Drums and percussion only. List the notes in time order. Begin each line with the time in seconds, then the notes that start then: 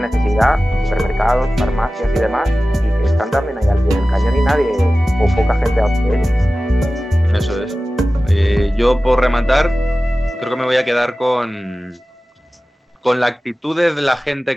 0.12 shaker
0.41 kick, shaker
0.57 mid tom
1.00 kick, cross-stick, shaker
1.29 shaker
1.58 kick, shaker
2.16 kick, shaker
2.45 shaker
2.74 kick, shaker
3.33 kick, cross-stick, shaker
3.62 mid tom, shaker
3.91 kick, shaker
4.49 kick, shaker
4.78 shaker
5.07 kick, shaker
5.24 mid tom
5.66 kick, cross-stick, shaker
5.95 shaker
6.24 kick, shaker
6.40 mid tom
6.82 kick, shaker
7.11 shaker
7.40 kick, shaker
7.70 shaker
7.99 kick, cross-stick, shaker
8.28 mid tom, shaker
8.57 kick